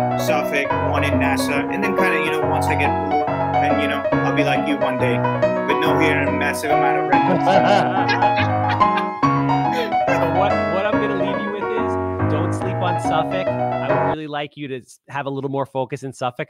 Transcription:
grand piano
Already playing: B1 B2
0.00 F#5
0.11 E5
0.19 C#5
0.28 F#3 B3 D#4 D#5
0.42 E5
0.55 D#5
0.65 C#5
0.70 F#1 F#2 B4
0.84 D#5
0.97 C#5
1.05 E5
1.12 C2 C3 D#5
1.26 B4
1.39 C#5
1.48 B4
1.55 C#2 C#3 A#4
1.69 G#4
1.82 F#4 A#4
1.98 F#3 A#3 E4 A#4 C#5
2.26 F#4 A#4
2.42 F#1 F#2 D#5
2.55 F#5
2.67 F#5 A#5
2.84 F#3 A#3 E4 E5 G#5
3.11 F#5
3.20 D#5
3.27 F#1 F#2 E5
3.40 G#5
3.54 D#5 F#5
3.69 G#3 A#3 C#4 C#5 E5
4.04 D#5
4.12 C#2 C#3 A#4 C#5
4.38 D#5
4.47 F#5
4.55 G#3 A#3 C#4 E5
4.70 C#5
4.81 B4 D#5
4.99 B1 B2
5.24 B4
5.35 C#5
5.42 F#3 B3 D#4 D#5
5.56 C#5
5.69 F#4 B4
5.85 F#1 F#2
6.26 F#3 B3 D#4 B4 D#5
6.64 F5
6.70 D#3 F#4 D#5 F#5
7.12 C#3 E4 G#5
7.26 A#5
7.39 F#5
7.47 G#5
7.53 B2 D#4 D#5 F#5
7.96 A#2 C#4 G#5
8.08 A#5
8.22 D#5 G#5
8.38 G#1 G#2
8.50 F#5
8.64 G#5
8.72 A#5
8.80 F#3 G#3 D#4 G#5 C6
9.23 C#2 C#3 C#6
9.36 B5
9.49 F#5 A#5
9.65 G#3 B3 E4 G#5
9.79 E5
9.92 F#5
10.01 D#5
10.07 F#1 F#2 E5
10.22 G#5
10.35 D#5 F#5
10.50 G#3 A#3 D#4 C#5 E5
10.85 D#5
10.92 C#2 C#3 A#4 C#5
11.20 D#5
11.27 B4
11.34 G#3 A#3 D#4 C#5
11.47 B4
11.61 F#4 A#4
11.77 F#2 A#3 F#4 A#4
12.19 G#1 G#2
12.61 A#1 A#2
12.87 G#5
12.96 E5
13.04 C#2 C#3 F#5
13.18 D#5
13.31 E5
13.47 B1 B2 D#5
13.59 F#5
13.72 E5
13.89 F#1 F#2 F#4 B4 D#5

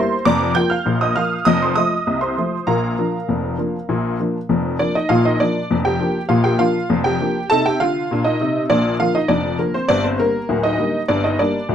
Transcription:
honky-tonk piano
Already playing: G3 A#3 E4 C5 C6
0.25 F1 F2 D5 A#5 D6
0.55 F3 A#3 F4 G5 G6
0.70 F5 F6
0.85 A#1 A#2
1.01 D#5 D#6
1.16 F3 A#3 F4 F5 F6
1.45 F1 F2 D#5 D#6
1.62 C5 C6
1.75 F3 A3 F4 D#5 D#6
2.07 C2 C3
2.21 C5 C6
2.38 F3 A3 F4
2.67 A#1 A#2 A#4 F5 A#5
2.99 F3 A#3 D4
3.28 F1 F2
3.58 F3 A#3 D4
3.89 A#1 A#2
4.20 F3 A#3 D4
4.49 F1 F2
4.79 F3 A#3 D4 D5
4.95 D#4 D#5
5.09 A#1 A#2 F4 F5
5.25 D#4 D#5
5.40 F3 A#3 D4 D5
5.71 F1 F2
5.85 G4 G5
6.00 F3 A#3 D4
6.29 A#1 A#2 F4 F5
6.44 G4 G5
6.59 F3 A#3 D4 F4 F5
6.89 F1 F2
7.04 G4 G5
7.20 F3 A#3 D4
7.50 C3 D#4 A4 A5
7.66 G4 G5
7.80 D3 F4 F5
8.11 A#2 D4
8.24 D#4 D#5
8.40 C3 D#4
8.70 A#1 A#2 D4 D5
9.00 D3 F3 A#3 F4 F5
9.15 D#4 D#5
9.28 F1 F2 D4 D5
9.59 D3 F3 A#3 A#4
9.74 C4 C5
9.88 G1 G2 D4 D5
10.04 C4 C5
10.20 D3 G3 A#3 A#4
10.49 D1 D2
10.63 D#4 D#5
10.79 D3 G3 A#3
11.08 G1 G2 D4 D5
11.24 D#4 D#5
11.39 D3 G3 A#3 D4 D5
11.69 D1 D2

